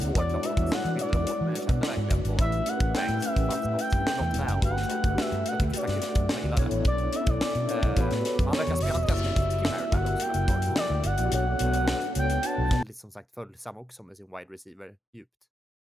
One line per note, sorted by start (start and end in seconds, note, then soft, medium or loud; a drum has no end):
0.00 0.12 D2 medium
0.00 0.17 B3 medium
0.00 0.17 C#4 soft
0.00 0.15 D4 medium
0.00 0.15 E4 medium
0.00 0.17 A4 medium
0.00 0.17 B4 medium
0.00 0.16 C#5 medium
0.00 closed hi-hat soft
0.15 0.37 E2 medium
0.15 0.41 G#3 medium
0.15 0.41 D4 medium
0.15 0.41 E4 medium
0.15 0.42 F#4 medium
0.15 0.42 C#5 medium
0.15 0.47 D5 loud
0.15 kick loud
0.15 closed hi-hat medium
0.29 closed hi-hat soft
0.43 0.56 G#3 medium
0.43 0.56 D4 medium
0.43 0.56 E4 medium
0.43 0.56 F#4 medium
0.43 0.57 B4 medium
0.43 0.75 E5 medium
0.43 closed hi-hat medium
0.56 0.68 E2 medium
0.56 0.63 G3 medium
0.56 1.61 D4 medium
0.56 1.61 E4 medium
0.56 1.61 F#4 medium
0.56 1.61 D5 medium
0.56 kick medium
0.56 closed hi-hat soft
0.63 1.64 G#3 medium
0.71 1.00 F#5 loud
0.71 muted fingered electric bass stroke soft
0.71 snare loud
0.85 0.96 E3 medium
0.85 closed hi-hat soft
0.99 1.80 D5 medium
0.99 closed hi-hat medium
1.13 1.24 E2 medium
1.13 kick medium
1.13 closed hi-hat soft
1.27 muted fingered electric bass stroke soft
1.27 closed hi-hat medium
1.41 1.51 E3 medium
1.55 closed hi-hat medium
1.69 1.80 B2 medium
1.69 kick medium
1.69 closed hi-hat soft
1.83 snare loud
1.97 2.07 G#2 medium
2.10 2.21 F#1 medium
2.10 kick medium
2.10 closed hi-hat medium
2.25 2.35 G#1 medium
2.25 closed hi-hat soft
2.38 2.60 A1 loud
2.38 2.65 A3 medium
2.38 2.65 C#4 medium
2.38 2.65 E4 medium
2.38 2.65 G4 medium
2.38 2.65 B4 medium
2.38 2.70 E5 loud
2.38 kick loud
2.38 closed hi-hat medium
2.52 closed hi-hat soft
2.66 3.18 A3 medium
2.66 3.19 C#4 medium
2.66 3.19 E4 medium
2.66 3.19 G4 medium
2.66 2.74 A#4 medium
2.66 2.95 F#5 loud
2.66 closed hi-hat medium
2.74 3.22 B4 medium
2.80 2.91 A1 medium
2.80 kick loud
2.80 closed hi-hat soft
2.95 3.26 G5 loud
2.95 muted fingered electric bass stroke soft
2.95 snare loud
3.08 3.19 A2 medium
3.08 closed hi-hat soft
3.22 4.26 A3 medium
3.22 4.26 C#4 medium
3.22 4.27 E4 medium
3.22 4.27 G4 medium
3.22 4.27 B4 medium
3.22 3.79 E5 loud
3.22 closed hi-hat medium
3.36 3.47 A1 medium
3.36 kick medium
3.36 closed hi-hat soft
3.51 closed hi-hat medium
3.65 3.75 A2 medium
3.79 4.59 G5 loud
3.79 closed hi-hat medium
3.93 4.03 G2 medium
3.93 kick medium
3.93 closed hi-hat soft
4.07 snare loud
4.20 4.31 E2 medium
4.34 4.45 E1 medium
4.34 closed hi-hat medium
4.48 4.59 F#1 medium
4.48 closed hi-hat soft
4.62 4.83 G1 loud
4.62 4.88 A3 medium
4.62 4.88 D4 medium
4.62 4.88 F#4 medium
4.62 4.88 G4 medium
4.62 4.88 B4 medium
4.62 5.22 F#5 loud
4.62 kick loud
4.62 closed hi-hat medium
4.77 snare soft
4.90 5.02 A3 medium
4.90 5.03 D4 medium
4.90 5.03 F#4 medium
4.90 5.03 G4 medium
4.90 5.04 B4 medium
4.90 closed hi-hat medium
5.04 5.15 G1 medium
5.04 6.08 A3 medium
5.04 6.08 D4 medium
5.04 6.08 F#4 medium
5.04 6.08 G4 medium
5.04 6.08 A4 medium
5.04 kick medium
5.04 closed hi-hat soft
5.18 5.47 E5 medium
5.18 muted fingered electric bass stroke soft
5.18 snare loud
5.32 5.43 G2 medium
5.32 closed hi-hat soft
5.46 5.60 F#5 medium
5.46 closed hi-hat medium
5.60 5.71 D2 medium
5.60 kick medium
5.60 closed hi-hat soft
5.74 6.55 D5 medium
5.74 muted fingered electric bass stroke soft
5.74 closed hi-hat medium
5.87 5.99 G2 medium
5.87 snare soft
5.87 closed hi-hat soft
6.02 snare soft
6.02 closed hi-hat medium
6.15 6.26 F#2 medium
6.15 kick medium
6.15 closed hi-hat medium
6.29 snare loud
6.44 6.54 D2 medium
6.57 6.68 B1 medium
6.57 7.09 B3 medium
6.57 7.09 D4 medium
6.57 7.10 E4 medium
6.57 7.10 A4 medium
6.57 7.10 C#5 loud
6.57 kick medium
6.57 closed hi-hat medium
6.71 6.82 A1 medium
6.71 closed hi-hat soft
6.85 7.07 B1 loud
6.85 7.17 D5 loud
6.85 kick loud
6.85 closed hi-hat medium
6.98 closed hi-hat soft
7.13 7.65 B3 medium
7.13 7.20 C#4 soft
7.13 7.66 E4 medium
7.13 7.66 A4 medium
7.13 7.66 D5 medium
7.13 7.31 E5 loud
7.13 closed hi-hat medium
7.20 7.67 D4 medium
7.27 7.38 B1 medium
7.27 7.70 D5 medium
7.27 kick loud
7.27 closed hi-hat soft
7.41 muted fingered electric bass stroke soft
7.41 snare loud
7.55 7.66 B2 medium
7.55 closed hi-hat soft
7.68 7.95 B3 medium
7.68 7.97 D4 medium
7.68 7.97 E4 medium
7.68 7.96 A4 medium
7.68 7.97 C#5 medium
7.68 7.96 D5 medium
7.68 closed hi-hat medium
7.83 7.94 B1 medium
7.83 kick medium
7.83 closed hi-hat soft
7.96 8.08 A1 medium
7.96 9.01 B3 medium
7.96 9.01 F#4 medium
7.96 9.01 G4 medium
7.96 9.01 A4 medium
7.96 8.04 B4 medium
7.96 8.50 B4 medium
7.96 kick medium
7.96 closed hi-hat medium
8.04 9.05 C#5 medium
8.11 8.22 A2 medium
8.11 snare soft
8.11 closed hi-hat soft
8.25 snare soft
8.25 closed hi-hat medium
8.39 8.50 F#2 medium
8.39 kick medium
8.39 closed hi-hat soft
8.53 8.83 C#5 medium
8.53 snare loud
8.67 8.78 E2 medium
8.67 closed hi-hat soft
8.80 8.91 F#1 medium
8.80 9.02 E5 medium
8.80 open hi-hat medium
8.95 9.05 E1 medium
8.95 closed hi-hat soft
9.02 9.11 D#5 medium
9.07 9.30 F#1 medium
9.07 9.86 A#3 medium
9.07 9.86 E4 medium
9.07 9.86 F#4 medium
9.07 9.87 G4 medium
9.07 9.87 D5 medium
9.07 9.95 E5 medium
9.07 kick loud
9.07 crash medium
9.23 snare soft
9.36 9.68 F#1 medium
9.36 kick medium
9.36 closed hi-hat medium
9.50 closed hi-hat soft
9.65 snare loud
9.78 closed hi-hat soft
9.91 10.14 G1 medium
9.91 10.96 A#3 medium
9.91 10.96 E4 medium
9.91 10.96 F#4 medium
9.91 10.96 G4 medium
9.91 10.96 A#4 medium
9.91 10.24 F#5 medium
9.91 kick medium
9.91 closed hi-hat medium
10.06 closed hi-hat soft
10.20 10.77 G5 loud
10.20 closed hi-hat medium
10.34 10.45 F#1 medium
10.34 closed hi-hat soft
10.48 10.69 F#2 medium
10.48 kick medium
10.48 closed hi-hat medium
10.62 closed hi-hat soft
10.76 11.03 D5 medium
10.76 snare loud
10.90 11.01 D2 medium
11.04 11.15 G1 medium
11.04 11.31 F#5 medium
11.04 closed hi-hat medium
11.18 11.29 A#1 medium
11.18 11.31 A#3 medium
11.18 11.31 E4 medium
11.18 11.31 F#4 medium
11.18 11.31 G4 medium
11.18 11.31 D5 medium
11.18 closed hi-hat soft
11.31 11.53 B1 loud
11.31 11.58 B3 medium
11.31 11.58 D4 medium
11.31 11.58 F#4 medium
11.31 11.58 A4 medium
11.31 11.58 C#5 medium
11.31 12.12 F#5 loud
11.31 closed hi-hat medium
11.59 11.92 B1 medium
11.59 12.12 B3 medium
11.59 12.12 D4 medium
11.59 12.12 F#4 medium
11.59 12.12 A4 medium
11.59 12.12 B4 medium
11.59 closed hi-hat medium
11.73 closed hi-hat soft
11.88 snare loud
12.01 closed hi-hat soft
12.15 12.37 C#2 medium
12.15 12.83 B3 medium
12.15 12.83 D4 medium
12.15 12.83 F#4 medium
12.15 12.83 A4 medium
12.15 12.83 C#5 medium
12.15 12.47 G5 loud
12.15 closed hi-hat medium
12.30 closed hi-hat soft
12.43 12.83 A5 loud
12.43 closed hi-hat medium
12.58 12.68 B1 medium
12.71 12.83 B2 medium
12.71 kick medium
12.71 snare soft
12.71 closed hi-hat medium